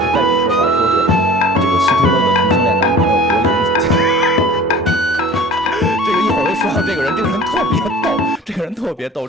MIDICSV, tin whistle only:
0, 0, Header, 1, 2, 480
1, 0, Start_track
1, 0, Key_signature, 4, "major"
1, 0, Tempo, 314961
1, 226, Time_signature, 6, 3, 24, 8
1, 12731, End_track
2, 0, Start_track
2, 0, Title_t, "Tin whistle"
2, 0, Program_c, 0, 75
2, 4, Note_on_c, 0, 80, 94
2, 231, Note_on_c, 0, 83, 120
2, 254, Note_off_c, 0, 80, 0
2, 716, Note_off_c, 0, 83, 0
2, 755, Note_on_c, 0, 87, 96
2, 969, Note_on_c, 0, 88, 97
2, 992, Note_off_c, 0, 87, 0
2, 1658, Note_off_c, 0, 88, 0
2, 1667, Note_on_c, 0, 81, 114
2, 2390, Note_on_c, 0, 85, 107
2, 2413, Note_off_c, 0, 81, 0
2, 3126, Note_on_c, 0, 83, 109
2, 3149, Note_off_c, 0, 85, 0
2, 3828, Note_on_c, 0, 81, 98
2, 3851, Note_off_c, 0, 83, 0
2, 4307, Note_off_c, 0, 81, 0
2, 4316, Note_on_c, 0, 80, 84
2, 4526, Note_off_c, 0, 80, 0
2, 4556, Note_on_c, 0, 83, 87
2, 4627, Note_on_c, 0, 80, 94
2, 4642, Note_off_c, 0, 83, 0
2, 5216, Note_off_c, 0, 80, 0
2, 5263, Note_on_c, 0, 83, 102
2, 5714, Note_off_c, 0, 83, 0
2, 5963, Note_on_c, 0, 83, 99
2, 6994, Note_off_c, 0, 83, 0
2, 7406, Note_on_c, 0, 90, 104
2, 7917, Note_on_c, 0, 88, 91
2, 7939, Note_off_c, 0, 90, 0
2, 8138, Note_off_c, 0, 88, 0
2, 8147, Note_on_c, 0, 85, 94
2, 8382, Note_off_c, 0, 85, 0
2, 8404, Note_on_c, 0, 83, 89
2, 8830, Note_off_c, 0, 83, 0
2, 8864, Note_on_c, 0, 81, 95
2, 9125, Note_on_c, 0, 85, 111
2, 9148, Note_off_c, 0, 81, 0
2, 9601, Note_on_c, 0, 81, 99
2, 9624, Note_off_c, 0, 85, 0
2, 10091, Note_on_c, 0, 80, 81
2, 10114, Note_off_c, 0, 81, 0
2, 10277, Note_off_c, 0, 80, 0
2, 10286, Note_on_c, 0, 90, 108
2, 10774, Note_on_c, 0, 88, 94
2, 10797, Note_off_c, 0, 90, 0
2, 11051, Note_on_c, 0, 85, 87
2, 11074, Note_off_c, 0, 88, 0
2, 11293, Note_on_c, 0, 83, 84
2, 11316, Note_off_c, 0, 85, 0
2, 11561, Note_on_c, 0, 85, 82
2, 11584, Note_off_c, 0, 83, 0
2, 11786, Note_on_c, 0, 83, 83
2, 11809, Note_off_c, 0, 85, 0
2, 12041, Note_on_c, 0, 81, 90
2, 12064, Note_off_c, 0, 83, 0
2, 12236, Note_on_c, 0, 85, 86
2, 12259, Note_off_c, 0, 81, 0
2, 12480, Note_on_c, 0, 81, 76
2, 12503, Note_off_c, 0, 85, 0
2, 12731, Note_off_c, 0, 81, 0
2, 12731, End_track
0, 0, End_of_file